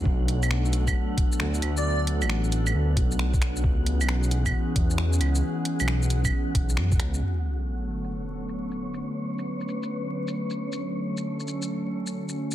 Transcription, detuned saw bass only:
X:1
M:4/4
L:1/16
Q:"Swing 16ths" 1/4=134
K:Dlyd
V:1 name="Detuned saw bass" clef=bass
B,,,8 z4 D,,2 D,,2- | D,,3 A,,,4- A,,, D,,2 B,,,6 | C,,3 B,,,4- B,,, z2 E,,4 C,,2 | z3 B,,,4- B,,, z2 B,,,2 F,,2 C,,2 |
z16 | z16 | z16 |]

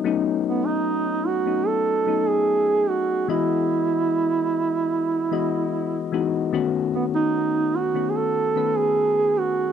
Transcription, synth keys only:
X:1
M:4/4
L:1/16
Q:1/4=74
K:Bmix
V:1 name="Synth keys"
[F,A,B,CD]4 z3 [F,A,B,CD]2 z [F,A,B,CD]4 z2 | [E,G,B,Fd]4- [E,G,B,Fd] z4 z [E,G,B,Fd]3 z [E,G,B,DF] z | [D,A,B,CF]4 z3 [D,A,B,CF]2 z [D,A,B,CB]4 z2 |]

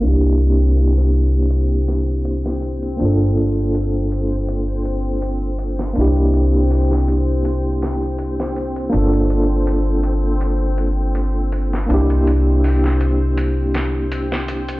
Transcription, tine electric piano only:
X:1
M:4/4
L:1/8
Q:"Swing 16ths" 1/4=81
K:Cmix
V:1 name="Tine electric piano"
[B,DEG]8 | [B,DFA]8 | [B,DEG]8 | [B,DFA]8 |
[B,DEG]8 |]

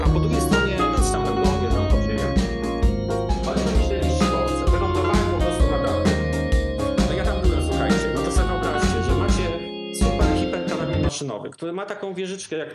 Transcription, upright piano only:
X:1
M:4/4
L:1/8
Q:"Swing" 1/4=130
K:Db
V:1 name="Upright piano"
z [DEFG] z [DEFA] z [B,DGA] z [B,DGA] | z [A,DFA] z [A,DFA] z [CFGB] [ca] [Ge]- | [Ge] [DEFc] z [DEFc] z [EFG=A] z [EFGc] | z [DEAc] z [DEAB] z [DEAd] [Fd] [Af]- |
[Af] [DEF=G] z [DEFB] z [B,D_GA] z [B,DGA] | z3 [Fd] [CEF=Af] z3 |]
V:2 name="Upright piano" clef=bass
E,3 z A,,3 z | A,,3 z A,,3 z | D,3 z4 z | B,,3 z4 z |
E,3 z A,,3 z | z8 |]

